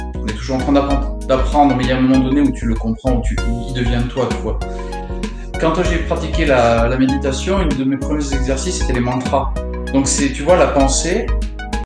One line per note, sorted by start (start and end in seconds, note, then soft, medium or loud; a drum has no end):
0.00 0.11 B1 loud
0.00 0.10 F#3 loud
0.00 0.11 B3 medium
0.00 0.11 D#4 medium
0.00 0.11 B4 loud
0.00 0.10 G#5 medium
0.14 0.55 A#1 medium
0.14 0.26 F#3 medium
0.14 0.26 B3 medium
0.14 0.27 D#4 medium
0.14 0.27 B4 medium
0.28 cross-stick loud
0.28 cross-stick medium
0.28 snare loud
0.28 closed hi-hat medium
0.28 high woodblock medium
0.59 0.88 B1 medium
0.59 0.74 F#3 medium
0.59 0.74 B3 medium
0.59 0.74 D#4 medium
0.59 0.74 B4 medium
0.59 0.72 F#5 medium
0.59 closed hi-hat medium
0.59 cabasa medium
0.90 1.79 G#1 loud
0.90 1.34 G#3 loud
0.90 1.34 A#3 medium
0.90 1.34 D#4 medium
0.90 1.34 A#4 loud
0.90 1.13 D#5 loud
0.90 kick loud
0.90 closed hi-hat medium
0.90 high woodblock medium
1.21 closed hi-hat medium
1.21 cabasa medium
1.38 1.50 G#3 medium
1.38 1.50 A#3 medium
1.38 1.50 D#4 medium
1.38 1.50 A#4 medium
1.38 1.49 D#5 medium
1.38 kick loud
1.38 high woodblock medium
1.52 snare medium
1.52 closed hi-hat medium
1.70 1.80 F#5 medium
1.83 1.98 G#3 medium
1.83 1.98 A#3 medium
1.83 1.98 D#4 medium
1.83 1.98 A#4 medium
1.83 1.96 G#5 medium
1.83 kick medium
1.83 cross-stick loud
1.83 snare loud
1.83 closed hi-hat medium
1.83 cabasa medium
1.83 high woodblock medium
2.14 2.58 G#1 loud
2.14 2.58 G#3 loud
2.14 2.58 A#3 medium
2.14 2.58 D#4 medium
2.14 2.58 A#4 loud
2.14 2.59 G#5 loud
2.14 closed hi-hat medium
2.31 high woodblock medium
2.45 closed hi-hat medium
2.45 cabasa medium
2.62 2.75 F#1 medium
2.62 2.74 G#3 medium
2.62 2.74 A#3 medium
2.62 2.74 D#4 medium
2.62 2.74 A#4 medium
2.62 kick medium
2.76 kick medium
2.76 closed hi-hat medium
2.76 high woodblock medium
3.07 3.35 F1 medium
3.07 3.22 G#3 medium
3.07 3.22 A#3 medium
3.07 3.22 D#4 medium
3.07 3.22 A#4 medium
3.07 3.20 D#5 medium
3.07 kick loud
3.07 closed hi-hat medium
3.07 cabasa medium
3.24 kick loud
3.37 4.13 F#1 loud
3.37 5.83 C#3 medium
3.37 3.82 F#3 loud
3.37 5.83 F#3 medium
3.37 5.83 A#3 medium
3.37 3.82 C#4 medium
3.37 5.83 F4 medium
3.37 3.82 F4 medium
3.37 5.83 A#4 medium
3.37 3.82 A#4 loud
3.37 3.61 F5 loud
3.37 kick loud
3.37 crash medium
3.37 high woodblock medium
3.69 closed hi-hat medium
3.69 cabasa medium
3.86 3.97 F#3 medium
3.86 3.98 C#4 medium
3.86 3.98 F4 medium
3.86 3.98 A#4 medium
3.86 3.96 F#5 medium
3.86 kick loud
3.86 high woodblock medium
3.99 closed hi-hat medium
4.17 4.27 A#5 medium
4.30 4.46 A#1 medium
4.30 4.45 F#3 medium
4.30 4.45 C#4 medium
4.30 4.45 F4 medium
4.30 4.46 A#4 medium
4.30 4.43 F#5 medium
4.30 cross-stick loud
4.30 snare loud
4.30 closed hi-hat medium
4.30 cabasa medium
4.30 high woodblock medium
4.48 kick loud
4.61 5.06 F#1 medium
4.61 5.05 F#3 loud
4.61 5.06 C#4 medium
4.61 5.06 F4 medium
4.61 5.06 A#4 loud
4.61 4.74 F5 medium
4.61 closed hi-hat medium
4.79 high woodblock medium
4.92 5.05 G#5 medium
4.92 closed hi-hat medium
4.92 cabasa medium
5.09 5.50 F1 loud
5.09 5.21 F#3 medium
5.09 5.21 C#4 medium
5.09 5.21 F4 medium
5.09 5.22 A#4 medium
5.23 cross-stick loud
5.23 cross-stick medium
5.23 snare loud
5.23 closed hi-hat medium
5.23 high woodblock medium
5.54 5.82 F#1 medium
5.54 5.69 F#3 medium
5.54 5.69 C#4 medium
5.54 5.69 F4 medium
5.54 5.69 A#4 medium
5.54 5.67 F#5 medium
5.54 closed hi-hat medium
5.54 cabasa medium
5.85 6.74 C#2 loud
5.85 8.30 C#3 medium
5.85 10.76 D#3 medium
5.85 6.29 G#3 loud
5.85 8.30 G#3 medium
5.85 6.29 C#4 loud
5.85 10.76 D#4 medium
5.85 6.29 D#4 medium
5.85 8.30 G#4 medium
5.85 6.29 C#5 loud
5.85 6.08 D#5 loud
5.85 kick loud
5.85 closed hi-hat medium
5.85 high woodblock medium
6.16 closed hi-hat medium
6.16 cabasa medium
6.33 6.45 G#3 medium
6.33 6.45 C#4 medium
6.33 6.45 D#4 medium
6.33 6.45 C#5 medium
6.33 6.43 D#5 medium
6.33 kick loud
6.33 high woodblock medium
6.47 snare medium
6.47 closed hi-hat medium
6.64 6.74 F#5 medium
6.78 6.93 G#3 medium
6.78 6.93 C#4 medium
6.78 6.93 D#4 medium
6.78 6.93 C#5 medium
6.78 6.91 G#5 medium
6.78 kick loud
6.78 closed hi-hat medium
6.78 cabasa medium
6.78 high woodblock medium
7.09 7.53 C#2 loud
7.09 7.53 G#3 medium
7.09 7.53 C#4 medium
7.09 7.53 D#4 medium
7.09 7.53 C#5 loud
7.09 7.54 G#5 loud
7.09 closed hi-hat medium
7.26 high woodblock medium
7.40 closed hi-hat medium
7.40 cabasa medium
7.57 7.69 B1 medium
7.57 7.69 G#3 medium
7.57 7.69 C#4 medium
7.57 7.69 D#4 medium
7.57 7.69 C#5 medium
7.57 kick medium
7.71 cross-stick loud
7.71 snare loud
7.71 closed hi-hat medium
7.71 high woodblock medium
8.01 8.30 A#1 loud
8.01 8.16 G#3 medium
8.01 8.16 C#4 medium
8.01 8.17 D#4 medium
8.01 8.17 C#5 medium
8.01 closed hi-hat medium
8.01 cabasa medium
8.32 9.08 B1 loud
8.32 8.77 F#3 loud
8.32 10.78 F#3 medium
8.32 8.77 B3 medium
8.32 10.78 B3 medium
8.32 8.77 D#4 medium
8.32 10.78 F#4 medium
8.32 8.77 B4 loud
8.32 8.55 F#5 loud
8.32 kick loud
8.32 closed hi-hat medium
8.32 high woodblock medium
8.63 closed hi-hat medium
8.63 cabasa medium
8.80 8.92 F#3 medium
8.80 8.92 B3 medium
8.80 8.93 D#4 medium
8.80 8.93 B4 medium
8.80 8.91 G#5 medium
8.80 kick loud
8.80 high woodblock medium
8.94 closed hi-hat medium
9.12 9.22 A#5 medium
9.25 9.41 D#2 loud
9.25 9.40 F#3 medium
9.25 9.40 B3 medium
9.25 9.40 D#4 medium
9.25 9.40 B4 medium
9.25 9.38 F#5 medium
9.25 cross-stick loud
9.25 snare loud
9.25 closed hi-hat medium
9.25 cabasa medium
9.25 high woodblock medium
9.43 kick loud
9.56 10.01 B1 loud
9.56 10.00 F#3 loud
9.56 10.00 B3 medium
9.56 10.00 D#4 medium
9.56 10.01 B4 loud
9.56 9.69 D#5 medium
9.56 closed hi-hat medium
9.74 high woodblock medium
9.87 10.00 G#5 medium
9.87 closed hi-hat medium
9.87 cabasa medium
10.04 10.45 A#1 medium
10.04 10.16 F#3 medium
10.04 10.16 B3 medium
10.04 10.16 D#4 medium
10.04 10.16 B4 medium
10.18 cross-stick loud
10.18 snare loud
10.18 closed hi-hat medium
10.18 high woodblock medium
10.49 10.77 B1 loud
10.49 10.64 F#3 medium
10.49 10.64 B3 medium
10.49 10.64 D#4 medium
10.49 10.64 B4 medium
10.49 10.62 F#5 medium
10.49 closed hi-hat medium
10.49 cabasa medium
10.80 11.69 G#1 loud
10.80 11.84 A#2 medium
10.80 11.84 D#3 medium
10.80 11.24 G#3 loud
10.80 11.84 G#3 medium
10.80 11.24 A#3 medium
10.80 11.84 D#4 medium
10.80 11.24 D#4 medium
10.80 11.84 G#4 medium
10.80 11.24 A#4 loud
10.80 11.03 D#5 loud
10.80 kick loud
10.80 closed hi-hat medium
10.80 high woodblock medium
11.11 closed hi-hat medium
11.11 cabasa medium
11.28 11.40 G#3 medium
11.28 11.40 A#3 medium
11.28 11.40 D#4 medium
11.28 11.40 A#4 medium
11.28 11.38 D#5 medium
11.28 kick loud
11.28 high woodblock medium
11.42 snare medium
11.42 closed hi-hat medium
11.59 11.69 F#5 medium
11.72 11.84 G#3 medium
11.72 11.84 A#3 medium
11.72 11.84 D#4 medium
11.72 11.84 A#4 medium
11.72 11.84 G#5 medium
11.72 kick medium
11.72 cross-stick loud
11.72 snare loud
11.72 closed hi-hat medium
11.72 cabasa medium
11.72 high woodblock medium